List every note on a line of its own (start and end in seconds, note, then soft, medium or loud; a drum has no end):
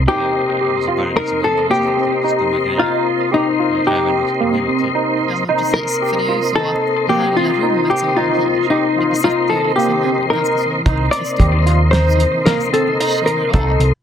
0.07 5.44 C3 medium
0.07 5.44 A#3 soft
0.07 0.35 D#4 medium
0.07 5.44 D#4 soft
0.07 1.16 G4 medium
0.07 5.44 C5 medium
0.61 0.75 G4 medium
0.88 1.02 F4 medium
1.15 1.43 D#4 medium
1.15 1.44 A#4 loud
1.44 1.70 A4 medium
1.69 1.83 A#3 medium
1.69 2.82 G4 medium
1.97 2.11 C4 medium
2.24 2.52 D#4 medium
2.78 3.06 D#4 medium
2.78 3.34 F4 medium
3.32 3.89 D#4 medium
3.32 3.46 G4 medium
3.59 3.73 F4 medium
3.87 4.14 D#4 medium
3.87 4.91 G4 medium
4.40 4.54 A#3 medium
4.68 4.82 C4 medium
4.95 5.22 D#4 medium
5.48 10.82 C3 medium
5.48 10.82 A#3 medium
5.48 10.82 D#4 medium
5.48 5.76 D#4 medium
5.48 10.82 C5 medium
5.74 6.51 A#4 loud
6.02 6.16 G4 medium
6.28 6.43 F4 medium
6.55 6.83 D#4 medium
6.55 7.09 A4 loud
7.09 7.23 A#3 medium
7.09 7.35 G4 medium
7.36 7.50 C4 medium
7.36 7.92 F4 medium
7.63 7.91 D#4 medium
7.90 8.18 G4 medium
8.16 8.45 D#4 medium
8.16 8.70 F4 medium
8.70 9.24 D#4 medium
8.70 8.85 G4 medium
8.98 9.12 F4 medium
9.24 9.52 D#4 medium
9.24 9.52 F4 medium
9.49 9.75 A4 medium
9.76 9.91 A#3 medium
9.76 10.30 G4 medium
10.04 10.18 C4 medium
10.30 10.59 D#4 medium
10.30 10.69 A#4 medium
10.86 11.07 C2 medium
10.86 13.94 C3 medium
10.86 13.94 A#3 medium
10.86 13.94 D#4 medium
10.86 11.13 D#4 medium
10.86 13.94 C5 medium
10.86 kick loud
10.86 closed hi-hat medium
11.11 11.91 D5 medium
11.11 closed hi-hat medium
11.39 12.24 D#2 medium
11.39 11.53 G4 medium
11.39 kick medium
11.39 closed hi-hat medium
11.66 11.80 F4 medium
11.66 closed hi-hat medium
11.91 12.20 D#4 medium
11.91 12.47 C5 medium
11.91 snare medium
11.91 closed hi-hat medium
12.20 closed hi-hat medium
12.45 12.60 A#3 medium
12.45 12.71 A#4 medium
12.45 snare loud
12.45 closed hi-hat medium
12.73 12.87 C4 medium
12.73 13.26 A4 medium
12.73 closed hi-hat medium
13.00 13.28 D#4 medium
13.00 closed hi-hat medium
13.26 13.54 A#4 medium
13.26 closed hi-hat soft
13.54 13.75 C2 loud
13.54 13.81 D#4 medium
13.54 13.94 A4 medium
13.54 kick loud
13.54 closed hi-hat medium
13.79 13.90 C2 medium
13.79 closed hi-hat medium